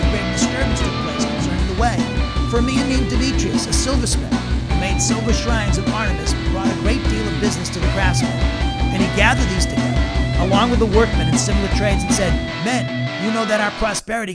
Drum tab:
CC |x---x---x-------|----------------|----------------|----------------|
HH |----------------|o-o-o-o-o-o-o-o-|o-o-o-o-o-o-o-o-|o-o-o-o-o-o-o-o-|
SD |-o--o-------o---|----o-------o---|----oo------o---|----o-------o---|
FT |--------------o-|----------------|----------------|----------------|
BD |o-----ooo-------|o-o---o-o-o---o-|o-o---o-o-o---o-|o-o---o-o-o---o-|

CC |----------------|----------------|----------------|----------------|
HH |o-o-o-o-o-o-o-o-|o-o-o-o-o-o-o-o-|o-o-o-o-o-o-o-o-|o-o-o-o-o-o-o-o-|
SD |----oo------o---|----o-------o---|----o-------o---|----oo------o---|
FT |----------------|----------------|----------------|----------------|
BD |o-o---o-o-------|o-o---o-o-o---o-|o-o---o-o-o---o-|o-o---o-o-o---o-|

CC |----------------|
HH |----------------|
SD |----------------|
FT |----------------|
BD |----------------|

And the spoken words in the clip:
a great disturbance took place concerning the way, for a man named Demetrius, a silversmith, who made silver shrines of Artemis, brought a great deal of business to the craftsmen. And he gathered these together, along with the workmen in similar trades, and said, Men, you know that our prosperity